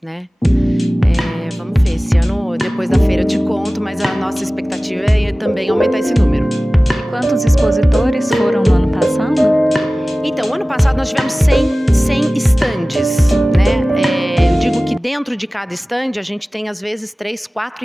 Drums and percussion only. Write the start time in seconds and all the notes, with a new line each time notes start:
0.45 kick, closed hi-hat
0.80 closed hi-hat
1.03 kick
1.14 closed hi-hat
1.19 cross-stick
1.51 closed hi-hat
1.76 kick
1.86 closed hi-hat
2.12 kick
2.22 closed hi-hat
2.60 cross-stick, closed hi-hat
2.94 kick, closed hi-hat
3.30 closed hi-hat
3.65 closed hi-hat
4.00 closed hi-hat
4.04 cross-stick
4.36 closed hi-hat
4.72 closed hi-hat
5.08 kick, closed hi-hat
6.16 kick, closed hi-hat
6.51 closed hi-hat
6.74 kick
6.86 closed hi-hat
6.90 cross-stick
7.22 closed hi-hat
7.47 kick
7.58 closed hi-hat
7.83 kick
7.94 closed hi-hat
8.31 cross-stick, closed hi-hat
8.65 kick, closed hi-hat
9.02 closed hi-hat
9.37 closed hi-hat
9.71 closed hi-hat
9.76 cross-stick
10.08 closed hi-hat
10.43 closed hi-hat
10.79 kick, closed hi-hat
11.17 cross-stick, closed hi-hat
11.41 kick
11.51 open hi-hat
11.88 kick, closed hi-hat
12.22 closed hi-hat
12.46 kick
12.57 closed hi-hat
12.62 cross-stick
12.94 closed hi-hat
13.19 kick
13.29 closed hi-hat
13.55 kick
13.65 closed hi-hat
14.03 cross-stick, closed hi-hat
14.37 kick, open hi-hat
14.73 closed hi-hat